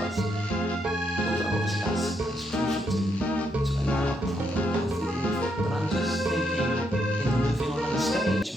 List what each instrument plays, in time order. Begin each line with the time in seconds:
0.02 accordion F5
0.17 fingered electric bass G#2, cowbell, high conga, low conga, long guiro
0.34 accordion F5
0.50 fingered electric bass F2, transistor combo organ C4 F4 G#4, high conga, short guiro
0.67 accordion F5, short guiro
0.84 fingered electric bass F2, accordion G#5, cowbell, high conga, long guiro
1.18 transistor combo organ C4 F4 G#4, high conga, short guiro
1.35 short guiro
1.51 fingered electric bass G#2, cowbell, high conga, low conga, long guiro
1.85 fingered electric bass F2, transistor combo organ C4 F4 G#4, high conga, low conga, low timbale, short guiro
2.02 short guiro
2.19 fingered electric bass D#2, cowbell, high conga, long guiro
2.53 transistor combo organ A#3 D#4 G4, high conga, short guiro
2.69 short guiro
2.86 fingered electric bass G2, cowbell, high conga, low conga, long guiro
3.20 fingered electric bass D#2, transistor combo organ A#3 D#4 G4, high conga, short guiro
3.38 short guiro
3.54 fingered electric bass C#2, cowbell, high conga, long guiro
3.87 transistor combo organ C#4 F4 G#4, high conga, short guiro
4.05 short guiro
4.22 fingered electric bass F2, cowbell, high conga, low conga, long guiro
4.40 high timbale
4.55 fingered electric bass F2, transistor combo organ C4 F4 G#4, high conga, low conga, low timbale, short guiro
4.74 low timbale, short guiro
4.89 fingered electric bass F2, cowbell, high conga, long guiro
5.00 accordion A#4
5.06 accordion G#4
5.23 transistor combo organ C4 F4 G#4, high conga, short guiro
5.41 accordion A#4, short guiro
5.57 fingered electric bass G#2, cowbell, high conga, low conga, long guiro
5.91 fingered electric bass F2, transistor combo organ C4 F4 G#4, accordion C5, high conga, short guiro
6.09 short guiro
6.25 fingered electric bass F2, accordion C5, cowbell, high conga, long guiro
6.58 transistor combo organ C4 F4 G#4, high conga, short guiro
6.75 accordion A#4, short guiro
6.92 fingered electric bass G#2, accordion C5, cowbell, high conga, low conga, long guiro
7.25 fingered electric bass A#1, transistor combo organ C4 F4 G#4, accordion G#4, high conga, low conga, low timbale, short guiro
7.43 short guiro
7.60 fingered electric bass D#2, cowbell, high conga, long guiro
7.76 accordion A#4
7.93 transistor combo organ A#3 D#4 G4, high conga, short guiro
8.10 accordion C5, short guiro
8.27 fingered electric bass G2, cowbell, high conga, low conga, long guiro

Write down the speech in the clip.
us, although obviously that's, that's crucial to, to allow proper and healthy grief. But I'm just thinking in the moving on of a stage.